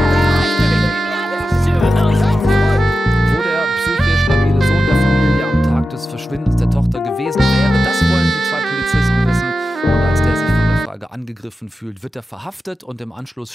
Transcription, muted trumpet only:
0.00 1.82 F4 loud
2.47 2.79 G4 medium
2.78 3.40 A4 medium
3.39 4.01 A#4 medium
4.00 4.29 D5 medium
4.30 4.43 D5 medium
4.61 5.80 C5 medium
7.39 7.73 A#4 loud
7.71 8.66 A4 loud
8.64 9.25 G4 medium
9.26 9.77 F4 medium
9.76 10.86 D#4 medium

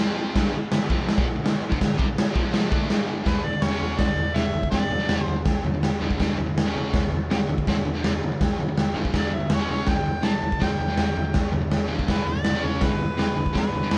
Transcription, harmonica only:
3.27 3.45 B4 medium
3.44 3.65 D5 medium
3.63 3.81 C#5 medium
3.83 4.00 C#5 medium
3.98 4.36 D5 loud
4.34 4.70 E5 medium
4.71 5.23 D5 loud
5.23 5.41 C5 loud
9.18 9.36 D5 medium
9.34 9.51 E5 medium
9.54 9.69 C#5 medium
9.72 9.90 C#5 medium
9.89 10.26 G5 loud
10.25 10.64 A5 loud
10.63 11.35 G5 loud
12.10 12.29 B4 loud
12.27 12.66 D5 loud
12.64 12.85 C#5 medium
12.84 13.56 B4 loud
13.58 13.98 B4 loud

